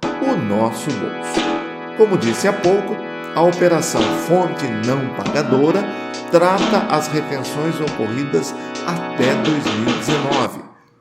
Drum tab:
HH |x---x-x---x-x---x-x---x-|x---x-x---x-x---x-------|
SD |------o---o-------o-----|------o-----------oooooo|
BD |o-----------o-----------|o-----------o-----------|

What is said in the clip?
o nosso bolso. Como disse há pouco, a operação fonte não pagadora trata as retenções ocorridas até 2019.